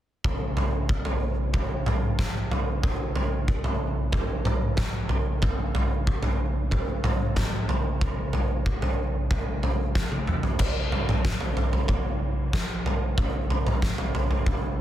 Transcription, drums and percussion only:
0.24 kick, floor tom
0.57 floor tom
0.89 kick
1.05 floor tom
1.54 kick, floor tom
1.86 floor tom, mid tom
2.19 kick, snare, mid tom
2.51 floor tom
2.83 kick, floor tom
3.16 floor tom
3.48 kick
3.64 floor tom
4.12 kick, floor tom
4.45 floor tom, mid tom
4.77 kick, snare, mid tom
5.09 floor tom
5.42 kick, floor tom
5.75 floor tom
6.07 kick
6.23 floor tom
6.71 kick, floor tom
7.04 floor tom, mid tom
7.36 kick, snare, mid tom
7.69 floor tom
8.01 kick, floor tom
8.33 floor tom
8.66 kick
8.82 floor tom
9.31 kick, floor tom
9.63 floor tom
9.95 kick, snare
10.12 high tom
10.27 mid tom
10.43 floor tom
10.59 kick, floor tom, crash
10.92 floor tom
11.09 floor tom, mid tom
11.25 kick, snare
11.41 floor tom
11.57 floor tom
11.73 floor tom
11.88 kick, floor tom
12.53 kick, snare
12.86 floor tom
13.18 kick, floor tom
13.50 floor tom
13.67 floor tom, mid tom
13.82 kick, snare
13.98 floor tom
14.15 floor tom
14.31 floor tom
14.46 kick, floor tom

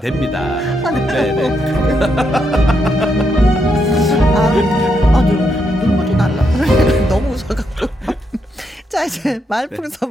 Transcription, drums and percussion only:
0.10 taiko
1.75 taiko
2.56 taiko
3.38 taiko
4.20 taiko
5.03 taiko
5.86 taiko high
6.13 taiko mid
6.41 taiko low
6.68 concert bass drum, taiko low, crash

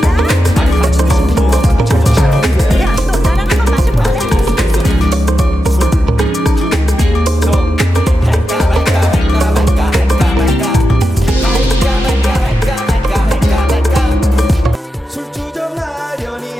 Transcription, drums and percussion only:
0.03 kick, cross-stick, low woodblock, shaker
0.18 high agogo
0.29 cross-stick, clap, shaker
0.45 cross-stick, shaker
0.56 kick, shaker
0.72 high agogo
0.83 shaker
0.99 cross-stick, shaker
1.10 kick, high agogo, low woodblock, shaker
1.37 shaker
1.52 cross-stick, high agogo, shaker
1.64 kick, shaker
1.79 mid tom
1.90 cross-stick, mid tom, shaker
2.06 mid tom, high agogo, shaker
2.17 kick, cross-stick, low woodblock, shaker
2.33 high agogo
2.44 cross-stick, clap, shaker
2.59 kick, cross-stick, shaker
2.71 kick, shaker
2.87 high agogo
2.97 open hi-hat, shaker
3.13 cross-stick, shaker
3.24 kick, high agogo, shaker
3.50 clap, shaker
3.67 cross-stick, high agogo, shaker
3.78 kick, shaker
3.94 mid tom
4.05 cross-stick, shaker
4.20 high agogo, shaker
4.31 kick, cross-stick, low woodblock, shaker
4.47 high agogo
4.58 cross-stick, clap, shaker
4.74 cross-stick, shaker
4.85 kick, shaker
5.01 high agogo
5.12 open hi-hat, shaker
5.27 cross-stick, shaker
5.38 kick, high agogo, shaker
5.66 shaker
5.81 cross-stick, high agogo, shaker
5.92 kick, shaker
6.08 mid tom
6.19 cross-stick, shaker
6.34 high agogo, shaker
6.46 kick, cross-stick, low woodblock, shaker
6.61 high agogo
6.72 cross-stick, clap, shaker
6.88 cross-stick, shaker
6.99 kick, shaker
7.15 high agogo
7.26 open hi-hat, shaker
7.42 cross-stick, shaker
7.53 kick, high agogo, shaker
7.79 clap, shaker
7.95 cross-stick, high agogo, shaker
8.06 kick, shaker
8.22 mid tom
8.33 cross-stick, shaker
8.49 high agogo, shaker
8.60 kick, cross-stick, low woodblock, shaker
8.76 high agogo
8.87 cross-stick, clap, shaker
9.02 cross-stick, shaker
9.13 kick, shaker
9.30 high agogo
9.40 shaker
9.56 cross-stick, shaker
9.67 kick, high agogo, shaker
9.93 clap, shaker
10.09 cross-stick, high agogo, shaker
10.21 kick, high tom, shaker
10.47 mid tom, shaker
10.63 high agogo, shaker
10.74 kick, mid tom, low woodblock, shaker
10.90 mid tom, high agogo
11.01 floor tom, shaker
11.17 floor tom, shaker
11.28 kick, shaker
11.44 high agogo
11.55 shaker
11.70 cross-stick, shaker
11.81 kick, high agogo, shaker
12.08 shaker
12.24 cross-stick, high agogo, shaker
12.35 kick, shaker
12.51 mid tom
12.62 cross-stick, shaker
12.77 high agogo, shaker
12.89 kick, cross-stick, low woodblock, shaker
13.04 high agogo
13.15 cross-stick, shaker
13.31 cross-stick, shaker
13.42 kick, shaker
13.58 high agogo
13.69 shaker
13.85 cross-stick, shaker
13.96 kick, high agogo, shaker
14.23 shaker
14.38 cross-stick, high agogo, shaker
14.49 kick, shaker
14.65 mid tom

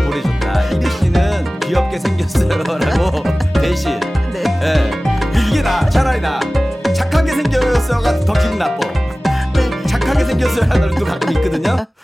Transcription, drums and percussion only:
0.12 high agogo, shaker
0.25 shaker
0.41 finger snap, cross-stick, high agogo, shaker
0.55 kick, low woodblock, shaker
0.72 shaker
0.85 open hi-hat, shaker
1.01 mid tom, shaker
1.15 kick, shaker
1.32 high agogo, shaker
1.45 shaker
1.62 finger snap, cross-stick, high agogo, shaker
1.75 kick, low woodblock, shaker
1.92 shaker
2.05 finger snap, cross-stick, open hi-hat, high agogo, shaker
2.21 shaker
2.35 kick, shaker
2.51 high agogo, shaker
2.65 finger snap, cross-stick, shaker
2.81 finger snap, cross-stick, high agogo, shaker
2.95 finger snap, kick, cross-stick, low woodblock, shaker
3.12 shaker
3.25 shaker
3.42 mid tom, shaker
3.55 kick, shaker
3.72 high agogo, shaker
3.85 shaker
4.02 finger snap, cross-stick, high agogo, shaker
4.15 kick, low woodblock, shaker
4.32 shaker
4.45 finger snap, cross-stick, open hi-hat, high agogo, shaker
4.61 shaker
4.75 kick, shaker
4.91 high agogo, shaker
5.05 shaker
5.21 finger snap, cross-stick, high agogo, shaker
5.35 kick, low woodblock, shaker
5.51 shaker
5.65 open hi-hat, shaker
5.81 mid tom, shaker
5.95 kick, shaker
6.11 high agogo, shaker
6.25 shaker
6.41 finger snap, cross-stick, high agogo, shaker
6.54 kick, low woodblock, shaker
6.71 shaker
6.84 finger snap, cross-stick, open hi-hat, high agogo, shaker
7.01 shaker
7.15 kick, shaker
7.31 high agogo, shaker
7.45 finger snap, cross-stick, shaker
7.61 finger snap, cross-stick, high agogo, shaker
7.75 finger snap, kick, cross-stick, low woodblock, shaker
7.91 shaker
8.05 open hi-hat, shaker
8.21 mid tom, shaker
8.35 kick, shaker
8.51 high agogo, shaker
8.65 shaker
8.82 finger snap, cross-stick, high agogo, shaker
8.95 kick, low woodblock, shaker
9.12 shaker
9.25 finger snap, cross-stick, open hi-hat, high agogo, shaker
9.41 shaker
9.55 kick, shaker
9.71 high agogo, shaker
9.85 shaker
10.01 finger snap, cross-stick, high agogo, shaker
10.15 kick, low woodblock, shaker
10.31 shaker
10.45 open hi-hat, shaker
10.61 mid tom, shaker
10.75 kick, shaker
10.91 high agogo, shaker
11.05 shaker
11.21 finger snap, cross-stick, high agogo, shaker
11.35 kick, low woodblock, shaker
11.52 shaker
11.65 finger snap, cross-stick, open hi-hat, high agogo, shaker

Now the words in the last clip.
보내줬다. 이리 씨는 귀엽게 생겼어요 라고 대신. 네. 예. 근데 이게 나 차라리 나. 착하게 생겼어가 더 기분 나빠. 네. 착하게 생겼어라는 날도 가끔 있거든요.